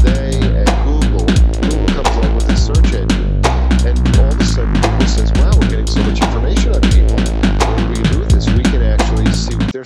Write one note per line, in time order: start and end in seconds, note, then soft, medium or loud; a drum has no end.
0.00 0.31 A1 medium
0.07 snare medium
0.15 closed hi-hat soft
0.32 1.35 A1 loud
0.32 closed hi-hat medium
0.42 snare medium
0.67 clap loud
0.67 snare medium
0.67 closed hi-hat medium
1.02 snare medium
1.02 closed hi-hat medium
1.19 closed hi-hat soft
1.28 snare medium
1.36 2.04 A1 loud
1.36 kick loud
1.36 closed hi-hat medium
1.54 closed hi-hat soft
1.63 snare medium
1.71 closed hi-hat medium
1.88 snare medium
2.05 3.08 A1 loud
2.05 clap loud
2.05 closed hi-hat medium
2.23 snare medium
2.40 closed hi-hat medium
2.49 snare medium
2.57 kick medium
2.57 closed hi-hat soft
2.75 kick loud
2.75 closed hi-hat medium
2.84 snare soft
2.92 closed hi-hat soft
3.09 3.43 G1 loud
3.09 snare medium
3.09 closed hi-hat medium
3.44 4.12 B1 medium
3.44 clap loud
3.44 snare soft
3.44 closed hi-hat medium
3.71 snare medium
3.79 closed hi-hat medium
3.96 closed hi-hat soft
4.06 snare medium
4.13 4.61 A1 medium
4.13 kick loud
4.13 snare soft
4.13 closed hi-hat medium
4.31 closed hi-hat soft
4.40 snare medium
4.48 closed hi-hat medium
4.61 4.82 G#1 medium
4.75 snare soft
4.83 5.86 A1 medium
4.83 clap loud
4.83 closed hi-hat medium
5.00 snare medium
5.18 closed hi-hat medium
5.35 kick medium
5.35 snare soft
5.35 closed hi-hat soft
5.38 closed hi-hat soft
5.41 closed hi-hat soft
5.52 kick loud
5.52 closed hi-hat medium
5.62 snare medium
5.70 closed hi-hat soft
5.87 6.90 A1 loud
5.87 closed hi-hat medium
5.96 snare soft
6.00 snare soft
6.04 snare soft
6.09 snare soft
6.22 clap loud
6.22 snare medium
6.22 closed hi-hat medium
6.57 snare medium
6.57 closed hi-hat medium
6.74 closed hi-hat soft
6.83 snare medium
6.91 7.39 A1 medium
6.91 kick loud
6.91 closed hi-hat medium
7.09 closed hi-hat soft
7.18 snare medium
7.26 closed hi-hat medium
7.39 7.59 G#1 medium
7.43 snare medium
7.60 8.63 A1 loud
7.60 clap loud
7.60 closed hi-hat medium
7.78 snare medium
7.95 closed hi-hat medium
8.04 snare medium
8.12 kick medium
8.12 closed hi-hat soft
8.30 kick loud
8.30 closed hi-hat medium
8.47 snare medium
8.56 kick medium
8.64 9.67 A1 loud
8.64 snare medium
8.64 closed hi-hat medium
8.99 clap loud
8.99 snare medium
8.99 closed hi-hat medium
9.17 closed hi-hat soft
9.26 snare medium
9.34 closed hi-hat medium
9.51 closed hi-hat soft
9.60 snare medium